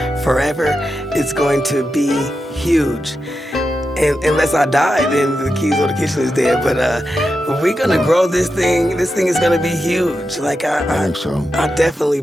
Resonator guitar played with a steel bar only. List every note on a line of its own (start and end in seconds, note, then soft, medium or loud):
0.00 0.66 F#5 loud
0.66 0.84 F5 medium
0.84 1.10 E5 medium
1.12 1.37 E5 medium
1.38 2.10 D5 medium
2.11 3.54 B4 medium
3.55 4.26 C5 medium
4.27 4.82 D5 loud
4.82 4.98 C5 loud
4.99 5.54 E5 loud
5.54 5.71 D5 loud
5.72 6.45 G5 loud
6.45 7.16 F#5 loud
7.17 7.90 E5 loud
7.90 8.58 D5 loud
8.63 9.35 F#5 loud
9.35 9.46 F#5 loud
9.46 11.90 G5 loud
11.54 11.90 F#5 medium